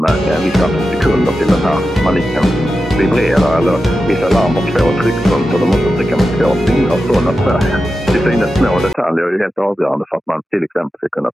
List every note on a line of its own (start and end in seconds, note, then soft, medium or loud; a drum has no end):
0.07 0.47 C#2 loud
0.07 0.31 C#3 medium
0.07 1.94 C#3 medium
0.07 0.31 F#3 medium
0.07 1.94 G#3 medium
0.07 0.32 C#4 medium
0.07 1.94 F#4 medium
0.07 0.31 F#4 medium
0.07 0.31 G#4 loud
0.07 0.29 G#4 medium
0.07 0.53 C#5 loud
0.07 kick loud
0.07 crash medium
0.30 0.55 C#4 soft
0.30 0.76 D#4 medium
0.30 0.76 F#4 medium
0.30 0.56 F#4 soft
0.30 0.55 G#4 soft
0.30 open hi-hat medium
0.54 0.74 C#2 loud
0.54 0.79 F#3 medium
0.54 0.79 C#4 medium
0.54 0.79 F#4 medium
0.54 0.77 G#4 medium
0.54 1.01 A#4 loud
0.54 kick loud
0.54 snare loud
0.54 clap medium
0.54 hi-hat pedal medium
0.54 ride soft
0.78 0.98 C#2 medium
0.78 1.02 C#4 soft
0.78 1.02 F4 medium
0.78 1.03 F#4 soft
0.78 1.02 G#4 medium
0.78 open hi-hat medium
1.02 1.21 C#2 loud
1.02 1.26 C#3 medium
1.02 1.26 F#3 medium
1.02 1.26 C#4 medium
1.02 1.25 F#4 medium
1.02 1.46 G#4 medium
1.02 1.23 G#4 medium
1.02 kick loud
1.02 hi-hat pedal medium
1.02 ride medium
1.25 1.45 C#2 medium
1.25 1.48 C#4 soft
1.25 1.50 F#4 medium
1.25 1.49 F#4 soft
1.25 1.49 G#4 soft
1.25 1.49 A#4 medium
1.25 clap medium
1.25 open hi-hat medium
1.48 1.69 C#2 medium
1.48 1.72 F#3 medium
1.48 1.73 C#4 medium
1.48 1.73 F#4 medium
1.48 1.72 G#4 medium
1.48 1.71 G#4 medium
1.48 1.95 A#4 loud
1.48 kick loud
1.48 snare loud
1.48 clap medium
1.48 hi-hat pedal medium
1.48 ride medium
1.72 1.92 C#2 loud
1.72 1.96 C#4 medium
1.72 1.97 F#4 medium
1.72 1.96 G#4 medium
1.72 1.96 A#4 medium
1.72 open hi-hat medium
1.96 2.35 B1 medium
1.96 3.83 A#2 medium
1.96 2.19 B2 medium
1.96 3.82 B2 medium
1.96 2.20 D#3 medium
1.96 2.20 F#3 medium
1.96 2.20 B3 medium
1.96 3.82 D#4 medium
1.96 2.20 D#4 medium
1.96 2.19 D#4 medium
1.96 2.20 G#4 medium
1.96 2.17 A#4 medium
1.96 3.33 B4 loud
1.96 kick loud
1.96 hi-hat pedal medium
1.96 ride medium
2.18 2.41 F#3 soft
2.18 2.42 B3 soft
2.18 2.43 D#4 soft
2.18 2.65 D#4 medium
2.18 2.64 F#4 medium
2.18 2.43 A#4 medium
2.18 open hi-hat medium
2.42 2.63 B1 loud
2.42 2.66 F#3 medium
2.42 2.67 B3 medium
2.42 2.66 D#4 medium
2.42 2.64 A#4 medium
2.42 kick loud
2.42 snare loud
2.42 clap medium
2.42 hi-hat pedal medium
2.42 ride medium
2.65 2.86 B1 medium
2.65 2.89 F#3 soft
2.65 2.90 B3 medium
2.65 2.90 D#4 medium
2.65 2.90 F4 medium
2.65 2.91 G#4 medium
2.65 2.90 A#4 medium
2.65 open hi-hat medium
2.89 3.10 B1 loud
2.89 3.13 B2 medium
2.89 3.14 D#3 medium
2.89 3.14 F#3 medium
2.89 3.14 B3 medium
2.89 3.13 D#4 medium
2.89 3.14 D#4 medium
2.89 3.14 F#4 medium
2.89 3.12 A#4 loud
2.89 kick loud
2.89 hi-hat pedal medium
2.89 ride medium
3.13 3.33 B1 loud
3.13 3.35 F#3 soft
3.13 3.36 B3 medium
3.13 3.37 D#4 medium
3.13 3.36 G#4 medium
3.13 3.37 A#4 medium
3.13 3.37 B4 medium
3.13 clap medium
3.13 open hi-hat medium
3.36 3.57 B1 medium
3.36 3.60 F#3 medium
3.36 3.61 B3 medium
3.36 3.61 D#4 medium
3.36 3.60 D#4 medium
3.36 3.61 G#4 medium
3.36 3.59 A#4 medium
3.36 kick loud
3.36 snare loud
3.36 clap medium
3.36 hi-hat pedal medium
3.36 ride medium
3.60 3.80 B1 loud
3.60 3.83 F#3 medium
3.60 3.85 B3 medium
3.60 3.85 D#4 medium
3.60 3.85 F#4 medium
3.60 3.84 A#4 medium
3.60 open hi-hat medium
3.83 4.23 A#1 loud
3.83 4.08 A#2 medium
3.83 4.08 F#3 medium
3.83 5.71 F#3 medium
3.83 4.08 A#3 medium
3.83 7.58 A#3 medium
3.83 4.08 C#4 medium
3.83 4.07 F4 medium
3.83 4.08 F4 medium
3.83 4.08 G#4 medium
3.83 4.33 A#4 loud
3.83 5.71 A#4 loud
3.83 4.06 A#4 medium
3.83 kick loud
3.83 hi-hat pedal medium
3.83 ride medium
4.07 4.29 A#3 soft
4.07 4.30 C#4 soft
4.07 4.53 D#4 medium
4.07 4.31 F4 soft
4.07 4.52 F#4 medium
4.07 4.31 A#4 medium
4.07 open hi-hat medium
4.30 4.51 A#1 loud
4.30 4.54 A#3 medium
4.30 4.55 C#4 medium
4.30 4.55 F4 medium
4.30 4.77 F#4 loud
4.30 4.53 A#4 medium
4.30 kick loud
4.30 snare loud
4.30 clap medium
4.30 hi-hat pedal medium
4.30 ride soft
4.54 4.74 A#1 loud
4.54 4.78 A#3 soft
4.54 4.79 C#4 medium
4.54 4.79 F4 medium
4.54 4.78 F4 medium
4.54 4.79 G#4 medium
4.54 4.78 A#4 medium
4.54 open hi-hat medium
4.78 4.98 A#1 loud
4.78 5.02 A#2 medium
4.78 5.02 F#3 medium
4.78 5.02 A#3 medium
4.78 5.03 C#4 medium
4.78 5.02 C#4 medium
4.78 5.24 F4 medium
4.78 5.01 F4 medium
4.78 5.02 F#4 medium
4.78 4.99 A#4 loud
4.78 kick loud
4.78 hi-hat pedal medium
4.78 ride medium
5.01 5.21 A#1 loud
5.01 5.23 A#3 soft
5.01 5.25 C#4 soft
5.01 5.26 F4 soft
5.01 5.26 F#4 medium
5.01 5.25 A#4 soft
5.01 5.25 A#4 medium
5.01 clap medium
5.01 open hi-hat medium
5.24 5.45 A#1 medium
5.24 5.49 A#3 medium
5.24 5.49 C#4 medium
5.24 5.50 F4 medium
5.24 5.49 F4 medium
5.24 5.69 F#4 medium
5.24 5.49 G#4 medium
5.24 5.47 A#4 medium
5.24 kick loud
5.24 snare loud
5.24 clap medium
5.24 hi-hat pedal medium
5.24 ride medium
5.48 5.69 A#1 loud
5.48 5.73 A#3 soft
5.48 5.73 C#4 medium
5.48 5.73 F4 medium
5.48 5.73 F#4 medium
5.48 5.72 A#4 medium
5.48 5.73 A#4 medium
5.48 open hi-hat medium
5.71 6.11 B1 medium
5.71 5.96 B2 medium
5.71 7.59 B2 medium
5.71 5.97 D#3 medium
5.71 5.97 F#3 medium
5.71 5.97 B3 medium
5.71 7.59 D#4 medium
5.71 5.96 D#4 medium
5.71 5.96 F#4 loud
5.71 7.09 G#4 medium
5.71 5.96 G#4 loud
5.71 5.94 A#4 medium
5.71 kick loud
5.71 hi-hat pedal medium
5.71 ride medium
5.96 6.18 F#3 soft
5.96 6.19 B3 soft
5.96 6.41 D#4 medium
5.96 6.41 F#4 medium
5.96 6.20 F#4 soft
5.96 6.20 A#4 medium
5.96 open hi-hat medium
6.19 6.39 B1 loud
6.19 6.43 F#3 medium
6.19 6.44 B3 medium
6.19 6.43 F#4 medium
6.19 6.41 A#4 medium
6.19 kick loud
6.19 snare loud
6.19 clap medium
6.19 hi-hat pedal medium
6.19 ride medium
6.42 6.63 B1 loud
6.42 6.66 F#3 medium
6.42 6.67 B3 medium
6.42 6.68 F4 medium
6.42 6.67 F#4 medium
6.42 6.67 G#4 medium
6.42 6.67 A#4 medium
6.42 open hi-hat medium
6.67 6.86 B1 loud
6.67 6.90 B2 medium
6.67 6.91 D#3 loud
6.67 6.91 F#3 medium
6.67 6.91 B3 loud
6.67 6.91 D#4 medium
6.67 6.91 F#4 medium
6.67 6.91 F#4 loud
6.67 6.89 A#4 medium
6.67 kick loud
6.67 hi-hat pedal medium
6.67 ride medium
6.90 7.10 B1 medium
6.90 7.13 F#3 soft
6.90 7.14 B3 medium
6.90 7.15 F#4 medium
6.90 7.13 G#4 medium
6.90 7.14 A#4 medium
6.90 7.14 B4 medium
6.90 clap medium
6.90 open hi-hat medium
7.14 7.33 B1 medium
7.14 7.38 F#3 medium
7.14 7.38 B3 medium
7.14 7.38 D#4 medium
7.14 7.38 F#4 medium
7.14 7.38 G#4 medium
7.14 7.37 A#4 medium
7.14 kick loud
7.14 snare medium
7.14 clap medium
7.38 7.57 B1 medium
7.38 7.60 F#3 soft
7.38 7.62 B3 medium
7.38 7.61 F#4 medium
7.38 7.62 F#4 medium
7.38 7.61 A#4 medium
7.38 mid tom medium
7.49 floor tom medium
7.61 8.00 C#2 loud
7.61 8.93 C#3 medium
7.61 7.85 C#3 medium
7.61 7.85 F#3 medium
7.61 8.93 G#3 medium
7.61 7.85 C#4 medium
7.61 8.93 F#4 medium
7.61 7.85 F#4 medium
7.61 7.84 G#4 loud
7.61 7.83 G#4 medium
7.61 8.10 D#5 loud
7.61 kick loud
7.61 hi-hat pedal medium
7.61 ride medium
7.84 8.08 C#4 soft
7.84 8.29 D#4 medium
7.84 8.29 F#4 medium
7.84 8.09 F#4 soft
7.84 8.08 G#4 soft
7.84 open hi-hat medium
8.08 8.27 C#2 loud
8.08 8.32 F#3 medium
8.08 8.32 C#4 medium
8.08 8.32 F#4 medium
8.08 8.30 G#4 medium
8.08 8.58 C#5 loud
8.08 kick loud
8.08 snare loud
8.08 clap medium
8.08 hi-hat pedal medium
8.08 ride soft
8.31 8.51 C#2 medium
8.31 8.54 C#4 soft
8.31 8.55 F4 medium
8.31 8.55 F#4 medium
8.31 8.55 G#4 medium
8.31 open hi-hat medium
8.54 8.75 C#2 loud
8.54 8.78 C#3 medium
8.54 8.79 F#3 medium
8.54 8.79 C#4 medium
8.54 8.78 F#4 medium
8.54 8.76 G#4 medium
8.54 8.93 B4 loud
8.54 kick loud
8.54 hi-hat pedal medium
8.54 ride medium
8.78 8.93 C#2 medium
8.78 8.93 C#4 soft
8.78 8.93 F#4 medium
8.78 8.93 F#4 soft
8.78 8.93 G#4 medium
8.78 8.93 A#4 medium
8.78 clap medium
8.78 open hi-hat medium